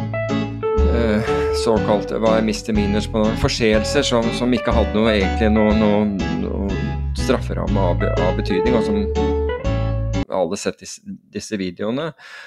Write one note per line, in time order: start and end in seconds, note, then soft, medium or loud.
0.00 0.58 A1 medium
0.14 0.29 E5 loud
0.29 0.41 C#3 medium
0.29 0.41 E3 medium
0.29 0.41 A3 medium
0.29 0.41 C#4 medium
0.29 0.41 G#4 medium
0.29 0.39 G#4 medium
0.63 1.23 A4 medium
0.77 1.56 D2 medium
0.77 1.01 D3 medium
0.77 1.01 F#3 medium
0.77 1.01 A3 soft
0.77 1.01 C#4 medium
0.77 1.01 F#4 medium
1.27 1.39 D3 medium
1.27 1.39 F#3 medium
1.27 1.39 A3 medium
1.27 1.39 C#4 medium
1.27 1.40 F#4 medium
1.27 1.73 A4 medium
1.76 2.55 G1 medium
1.76 1.99 D3 medium
1.76 1.99 F#3 medium
1.76 1.99 B3 medium
1.76 2.00 D4 medium
1.76 2.00 G4 medium
1.76 3.20 B4 medium
2.26 2.38 D3 medium
2.26 2.38 F#3 medium
2.26 2.38 B3 medium
2.26 2.38 D4 medium
2.26 2.38 G4 medium
2.75 3.53 E1 medium
2.75 2.98 E3 soft
2.75 2.98 B3 soft
2.75 2.98 C#4 soft
2.75 2.98 G#4 medium
3.24 3.36 E3 medium
3.24 3.36 B3 medium
3.24 3.37 C#4 medium
3.24 3.37 G#4 medium
3.73 4.52 E1 medium
3.73 3.96 E3 soft
3.73 3.96 A3 medium
3.73 3.97 C#4 medium
3.73 3.97 G4 medium
3.73 4.56 C#5 medium
4.22 4.34 E3 medium
4.22 4.35 A3 medium
4.22 4.35 C#4 medium
4.22 4.35 G4 medium
4.57 5.06 D5 medium
4.71 5.50 D2 medium
4.71 4.94 D3 soft
4.71 4.95 F#3 medium
4.71 4.95 B3 medium
4.71 4.95 F#4 medium
4.71 4.95 B4 medium
5.06 5.11 E5 loud
5.20 5.33 D3 medium
5.20 5.33 F#3 medium
5.20 5.33 B3 medium
5.20 5.33 F#4 medium
5.20 5.33 B4 medium
5.20 5.56 F#5 medium
5.56 6.16 E5 medium
5.70 6.10 E2 medium
5.70 5.93 E3 medium
5.70 5.93 B3 medium
5.70 5.93 E4 medium
5.70 5.94 G#4 medium
6.19 6.61 D2 medium
6.19 6.31 E3 medium
6.19 6.32 B3 medium
6.19 6.32 E4 medium
6.19 6.32 G#4 medium
6.68 7.10 C#2 medium
6.68 6.92 E3 soft
6.68 6.92 B3 medium
6.68 6.92 E4 medium
6.68 6.92 G#4 medium
7.18 7.60 B1 medium
7.18 7.30 E3 medium
7.18 7.31 B3 medium
7.18 7.31 E4 medium
7.18 7.31 G#4 medium
7.67 8.46 A1 medium
7.67 7.90 C#3 medium
7.67 7.90 E3 soft
7.67 7.91 A3 soft
7.67 7.91 C#4 medium
7.67 7.91 G#4 medium
8.01 8.17 E5 medium
8.17 8.29 C#3 medium
8.17 8.29 E3 medium
8.17 8.29 A3 medium
8.17 8.29 C#4 medium
8.17 8.48 G#4 medium
8.17 8.29 G#4 medium
8.50 9.11 A4 medium
8.65 9.44 D2 medium
8.65 8.89 D3 medium
8.65 8.89 F#3 medium
8.65 8.89 A3 medium
8.65 8.89 C#4 medium
8.65 8.89 F#4 medium
9.15 9.27 D3 medium
9.15 9.28 F#3 medium
9.15 9.28 A3 medium
9.15 9.28 C#4 medium
9.15 9.28 F#4 medium
9.15 9.50 A4 medium
9.49 9.59 B4 medium
9.60 9.64 C5 medium
9.64 10.23 A1 medium
9.64 9.87 E3 medium
9.64 9.88 G3 medium
9.64 9.88 C#4 medium
9.64 9.88 E4 medium
9.64 9.88 A4 medium
9.64 10.23 C#5 medium
10.13 10.23 E3 medium
10.13 10.23 G3 medium
10.13 10.23 C#4 medium
10.13 10.23 E4 medium
10.13 10.23 A4 medium